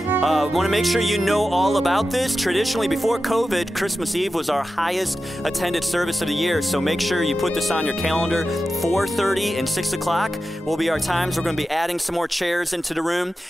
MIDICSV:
0, 0, Header, 1, 4, 480
1, 0, Start_track
1, 0, Key_signature, -5, "major"
1, 0, Tempo, 485437
1, 534, Time_signature, 3, 2, 24, 8
1, 2940, Tempo, 513699
1, 5340, Tempo, 485437
1, 8700, Tempo, 500835
1, 11297, End_track
2, 0, Start_track
2, 0, Title_t, "Violin"
2, 0, Program_c, 0, 40
2, 4866, Note_on_c, 0, 73, 36
2, 5784, Note_off_c, 0, 73, 0
2, 5822, Note_on_c, 0, 72, 40
2, 6770, Note_off_c, 0, 72, 0
2, 6791, Note_on_c, 0, 72, 52
2, 7267, Note_on_c, 0, 75, 57
2, 7282, Note_off_c, 0, 72, 0
2, 8217, Note_on_c, 0, 73, 53
2, 8232, Note_off_c, 0, 75, 0
2, 8450, Note_off_c, 0, 73, 0
2, 8456, Note_on_c, 0, 70, 50
2, 9161, Note_off_c, 0, 70, 0
2, 9175, Note_on_c, 0, 72, 41
2, 10407, Note_off_c, 0, 72, 0
2, 10627, Note_on_c, 0, 75, 43
2, 11297, Note_off_c, 0, 75, 0
2, 11297, End_track
3, 0, Start_track
3, 0, Title_t, "Grand piano"
3, 0, Program_c, 1, 0
3, 0, Control_c, 1, 64, 127
3, 56, Note_on_c, 1, 42, 56
3, 80, Control_c, 1, 64, 0
3, 210, Control_c, 1, 64, 127
3, 290, Note_on_c, 1, 63, 41
3, 292, Note_on_c, 1, 72, 46
3, 507, Note_off_c, 1, 63, 0
3, 508, Note_off_c, 1, 72, 0
3, 518, Note_off_c, 1, 42, 0
3, 532, Note_on_c, 1, 41, 57
3, 555, Control_c, 1, 64, 0
3, 739, Control_c, 1, 64, 127
3, 775, Note_on_c, 1, 53, 47
3, 1018, Note_on_c, 1, 56, 41
3, 1161, Note_off_c, 1, 53, 0
3, 1257, Note_on_c, 1, 61, 46
3, 1402, Note_off_c, 1, 56, 0
3, 1505, Note_on_c, 1, 73, 42
3, 1638, Note_off_c, 1, 61, 0
3, 1737, Note_on_c, 1, 61, 41
3, 1877, Note_off_c, 1, 73, 0
3, 1927, Note_off_c, 1, 41, 0
3, 1970, Note_off_c, 1, 61, 0
3, 1972, Note_on_c, 1, 42, 49
3, 1986, Control_c, 1, 64, 0
3, 2140, Control_c, 1, 64, 127
3, 2216, Note_on_c, 1, 49, 40
3, 2461, Note_on_c, 1, 58, 34
3, 2602, Note_off_c, 1, 49, 0
3, 2698, Note_on_c, 1, 61, 37
3, 2847, Note_off_c, 1, 58, 0
3, 2944, Note_on_c, 1, 73, 30
3, 3084, Note_off_c, 1, 61, 0
3, 3178, Note_on_c, 1, 61, 30
3, 3324, Note_off_c, 1, 73, 0
3, 3385, Note_off_c, 1, 42, 0
3, 3420, Note_off_c, 1, 61, 0
3, 3425, Note_on_c, 1, 44, 38
3, 3441, Control_c, 1, 64, 0
3, 3580, Control_c, 1, 64, 127
3, 3664, Note_on_c, 1, 53, 29
3, 3908, Note_on_c, 1, 56, 28
3, 4047, Note_off_c, 1, 53, 0
3, 4146, Note_on_c, 1, 65, 28
3, 4289, Note_off_c, 1, 56, 0
3, 4357, Note_off_c, 1, 44, 0
3, 4378, Note_on_c, 1, 44, 31
3, 4385, Note_off_c, 1, 65, 0
3, 4404, Control_c, 1, 64, 0
3, 4554, Control_c, 1, 64, 127
3, 4626, Note_on_c, 1, 63, 25
3, 4629, Note_on_c, 1, 72, 26
3, 4844, Note_off_c, 1, 63, 0
3, 4845, Note_off_c, 1, 72, 0
3, 4851, Note_off_c, 1, 44, 0
3, 4874, Note_on_c, 1, 37, 42
3, 4888, Control_c, 1, 64, 0
3, 5031, Note_on_c, 1, 44, 32
3, 5058, Control_c, 1, 64, 127
3, 5192, Note_on_c, 1, 56, 36
3, 5280, Note_off_c, 1, 44, 0
3, 5345, Note_on_c, 1, 65, 31
3, 5442, Note_off_c, 1, 56, 0
3, 5509, Note_on_c, 1, 73, 32
3, 5602, Note_off_c, 1, 65, 0
3, 5668, Note_on_c, 1, 65, 31
3, 5763, Note_off_c, 1, 73, 0
3, 5798, Note_off_c, 1, 37, 0
3, 5826, Note_off_c, 1, 65, 0
3, 5827, Note_on_c, 1, 44, 40
3, 5843, Control_c, 1, 64, 0
3, 5998, Note_on_c, 1, 56, 36
3, 6016, Control_c, 1, 64, 127
3, 6161, Note_on_c, 1, 68, 36
3, 6163, Note_on_c, 1, 72, 41
3, 6249, Note_off_c, 1, 56, 0
3, 6294, Note_off_c, 1, 44, 0
3, 6300, Note_off_c, 1, 68, 0
3, 6301, Note_off_c, 1, 72, 0
3, 6314, Note_on_c, 1, 42, 49
3, 6325, Control_c, 1, 64, 0
3, 6479, Note_on_c, 1, 54, 40
3, 6512, Control_c, 1, 64, 127
3, 6630, Note_on_c, 1, 56, 43
3, 6731, Note_off_c, 1, 54, 0
3, 6797, Note_on_c, 1, 68, 37
3, 6886, Note_off_c, 1, 56, 0
3, 6948, Note_on_c, 1, 72, 45
3, 7049, Note_off_c, 1, 68, 0
3, 7113, Note_on_c, 1, 68, 48
3, 7205, Note_off_c, 1, 72, 0
3, 7278, Note_on_c, 1, 72, 44
3, 7365, Note_off_c, 1, 68, 0
3, 7433, Note_on_c, 1, 68, 51
3, 7526, Note_off_c, 1, 72, 0
3, 7594, Note_on_c, 1, 56, 46
3, 7682, Note_off_c, 1, 68, 0
3, 7706, Note_off_c, 1, 42, 0
3, 7747, Note_off_c, 1, 56, 0
3, 7749, Note_on_c, 1, 41, 57
3, 7761, Control_c, 1, 64, 0
3, 7904, Note_on_c, 1, 53, 49
3, 7924, Control_c, 1, 64, 127
3, 8068, Note_on_c, 1, 56, 49
3, 8156, Note_off_c, 1, 53, 0
3, 8226, Note_on_c, 1, 68, 40
3, 8319, Note_off_c, 1, 56, 0
3, 8382, Note_on_c, 1, 73, 44
3, 8479, Note_off_c, 1, 68, 0
3, 8549, Note_on_c, 1, 68, 40
3, 8639, Note_off_c, 1, 73, 0
3, 8676, Note_off_c, 1, 41, 0
3, 8706, Note_off_c, 1, 68, 0
3, 8710, Note_on_c, 1, 42, 44
3, 8721, Control_c, 1, 64, 0
3, 8855, Control_c, 1, 64, 127
3, 8866, Note_on_c, 1, 58, 39
3, 9024, Note_on_c, 1, 73, 33
3, 9025, Note_on_c, 1, 66, 33
3, 9116, Note_off_c, 1, 58, 0
3, 9165, Note_off_c, 1, 66, 0
3, 9165, Note_off_c, 1, 73, 0
3, 9167, Note_off_c, 1, 42, 0
3, 9179, Note_on_c, 1, 44, 43
3, 9196, Control_c, 1, 64, 0
3, 9339, Note_on_c, 1, 51, 34
3, 9357, Control_c, 1, 64, 127
3, 9501, Note_on_c, 1, 56, 34
3, 9597, Note_off_c, 1, 51, 0
3, 9653, Note_on_c, 1, 63, 29
3, 9759, Note_off_c, 1, 56, 0
3, 9813, Note_on_c, 1, 72, 32
3, 9915, Note_off_c, 1, 63, 0
3, 9981, Note_on_c, 1, 63, 31
3, 10076, Note_off_c, 1, 72, 0
3, 10139, Note_on_c, 1, 72, 28
3, 10240, Note_off_c, 1, 63, 0
3, 10301, Note_on_c, 1, 63, 32
3, 10401, Note_off_c, 1, 72, 0
3, 10464, Note_on_c, 1, 56, 32
3, 10562, Note_off_c, 1, 63, 0
3, 10592, Note_off_c, 1, 44, 0
3, 10620, Note_on_c, 1, 36, 42
3, 10628, Note_off_c, 1, 56, 0
3, 10648, Control_c, 1, 64, 0
3, 10786, Control_c, 1, 64, 127
3, 10792, Note_on_c, 1, 48, 35
3, 10945, Note_on_c, 1, 54, 34
3, 11046, Note_off_c, 1, 48, 0
3, 11106, Note_on_c, 1, 63, 32
3, 11199, Note_off_c, 1, 54, 0
3, 11264, Note_on_c, 1, 72, 36
3, 11297, Note_off_c, 1, 36, 0
3, 11297, Note_off_c, 1, 63, 0
3, 11297, Note_off_c, 1, 72, 0
3, 11297, End_track
4, 0, Start_track
4, 0, Title_t, "Cello"
4, 0, Program_c, 2, 42
4, 55, Note_on_c, 2, 66, 83
4, 289, Note_off_c, 2, 66, 0
4, 297, Note_on_c, 2, 63, 72
4, 538, Note_on_c, 2, 65, 83
4, 552, Note_off_c, 2, 63, 0
4, 1258, Note_off_c, 2, 65, 0
4, 1267, Note_on_c, 2, 63, 70
4, 1346, Note_off_c, 2, 63, 0
4, 1503, Note_on_c, 2, 61, 72
4, 1961, Note_off_c, 2, 61, 0
4, 1980, Note_on_c, 2, 54, 54
4, 2059, Note_off_c, 2, 54, 0
4, 2213, Note_on_c, 2, 58, 65
4, 2449, Note_off_c, 2, 58, 0
4, 2461, Note_on_c, 2, 60, 58
4, 2703, Note_on_c, 2, 61, 60
4, 2718, Note_off_c, 2, 60, 0
4, 2944, Note_on_c, 2, 60, 61
4, 2958, Note_off_c, 2, 61, 0
4, 3179, Note_off_c, 2, 60, 0
4, 3185, Note_on_c, 2, 58, 48
4, 3414, Note_off_c, 2, 58, 0
4, 3420, Note_on_c, 2, 58, 46
4, 3904, Note_on_c, 2, 56, 35
4, 3918, Note_off_c, 2, 58, 0
4, 4383, Note_off_c, 2, 56, 0
4, 4870, Note_on_c, 2, 53, 38
4, 5825, Note_on_c, 2, 51, 44
4, 5839, Note_off_c, 2, 53, 0
4, 6297, Note_off_c, 2, 51, 0
4, 6303, Note_on_c, 2, 56, 47
4, 6543, Note_on_c, 2, 54, 54
4, 6558, Note_off_c, 2, 56, 0
4, 6782, Note_on_c, 2, 53, 51
4, 6797, Note_off_c, 2, 54, 0
4, 7015, Note_on_c, 2, 51, 52
4, 7030, Note_off_c, 2, 53, 0
4, 7261, Note_on_c, 2, 54, 59
4, 7276, Note_off_c, 2, 51, 0
4, 7499, Note_on_c, 2, 56, 54
4, 7514, Note_off_c, 2, 54, 0
4, 7738, Note_on_c, 2, 58, 57
4, 7752, Note_off_c, 2, 56, 0
4, 7978, Note_on_c, 2, 56, 60
4, 7993, Note_off_c, 2, 58, 0
4, 8214, Note_on_c, 2, 60, 52
4, 8229, Note_off_c, 2, 56, 0
4, 8701, Note_on_c, 2, 58, 47
4, 8716, Note_off_c, 2, 60, 0
4, 9173, Note_off_c, 2, 58, 0
4, 9179, Note_on_c, 2, 56, 38
4, 10409, Note_off_c, 2, 56, 0
4, 10628, Note_on_c, 2, 54, 40
4, 11297, Note_off_c, 2, 54, 0
4, 11297, End_track
0, 0, End_of_file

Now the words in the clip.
Uh, Want to make sure you know all about this. Traditionally, before COVID, Christmas Eve was our highest attended service of the year. So make sure you put this on your calendar. 4:30 and 6 o'clock will be our times. We're going to be adding some more chairs into the room,